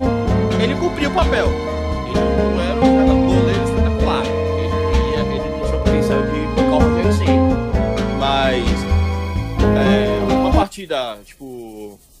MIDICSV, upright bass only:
0, 0, Header, 1, 2, 480
1, 0, Start_track
1, 0, Key_signature, -4, "major"
1, 0, Tempo, 465839
1, 287, Time_signature, 4, 2, 24, 8
1, 10952, End_track
2, 0, Start_track
2, 0, Title_t, "Upright bass"
2, 0, Program_c, 0, 32
2, 42, Note_on_c, 0, 32, 83
2, 267, Note_off_c, 0, 32, 0
2, 281, Note_on_c, 0, 32, 94
2, 1203, Note_off_c, 0, 32, 0
2, 1249, Note_on_c, 0, 39, 83
2, 1471, Note_off_c, 0, 39, 0
2, 1494, Note_on_c, 0, 39, 101
2, 1937, Note_off_c, 0, 39, 0
2, 1972, Note_on_c, 0, 36, 84
2, 2193, Note_off_c, 0, 36, 0
2, 2213, Note_on_c, 0, 37, 91
2, 3128, Note_off_c, 0, 37, 0
2, 3159, Note_on_c, 0, 32, 77
2, 3386, Note_off_c, 0, 32, 0
2, 3410, Note_on_c, 0, 32, 105
2, 3854, Note_off_c, 0, 32, 0
2, 3882, Note_on_c, 0, 39, 78
2, 4107, Note_off_c, 0, 39, 0
2, 4118, Note_on_c, 0, 41, 90
2, 5040, Note_off_c, 0, 41, 0
2, 5082, Note_on_c, 0, 36, 78
2, 5307, Note_off_c, 0, 36, 0
2, 5320, Note_on_c, 0, 36, 99
2, 5546, Note_off_c, 0, 36, 0
2, 5581, Note_on_c, 0, 37, 76
2, 5790, Note_off_c, 0, 37, 0
2, 5801, Note_on_c, 0, 36, 88
2, 6019, Note_off_c, 0, 36, 0
2, 6038, Note_on_c, 0, 34, 94
2, 6959, Note_off_c, 0, 34, 0
2, 7004, Note_on_c, 0, 41, 75
2, 7227, Note_off_c, 0, 41, 0
2, 7247, Note_on_c, 0, 41, 90
2, 7692, Note_off_c, 0, 41, 0
2, 7724, Note_on_c, 0, 34, 84
2, 7947, Note_off_c, 0, 34, 0
2, 7967, Note_on_c, 0, 33, 83
2, 8885, Note_off_c, 0, 33, 0
2, 8925, Note_on_c, 0, 40, 82
2, 9148, Note_off_c, 0, 40, 0
2, 9172, Note_on_c, 0, 40, 93
2, 9615, Note_off_c, 0, 40, 0
2, 9640, Note_on_c, 0, 33, 92
2, 9865, Note_off_c, 0, 33, 0
2, 9879, Note_on_c, 0, 32, 85
2, 10801, Note_off_c, 0, 32, 0
2, 10839, Note_on_c, 0, 39, 82
2, 10952, Note_off_c, 0, 39, 0
2, 10952, End_track
0, 0, End_of_file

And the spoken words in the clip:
Ele cumpriu o papel. Ele não era um goleiro espetacular. Ele não ia, ele não tinha o potencial de bancar o Rogério Ceni. Mas é, uma partida, tipo,